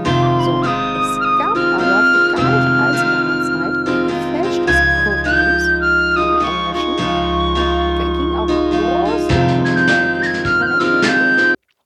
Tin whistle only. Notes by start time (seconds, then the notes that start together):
0.05 C6
0.22 D6
0.27 C6
0.39 B5
0.44 C6
0.62 D#6 F6
1.20 F6
1.25 D#6
1.55 F6
1.79 F6
2.38 F6
4.67 G#6
5.26 G6
5.81 F6
6.16 D#6
6.39 D#6
6.44 C#6
6.74 C#6
9.65 G#6
9.76 G6
10.22 A#6
10.26 G#6
10.45 F6
10.62 G6
10.67 F6
10.79 E6
10.84 F6
11.04 A6
11.08 G6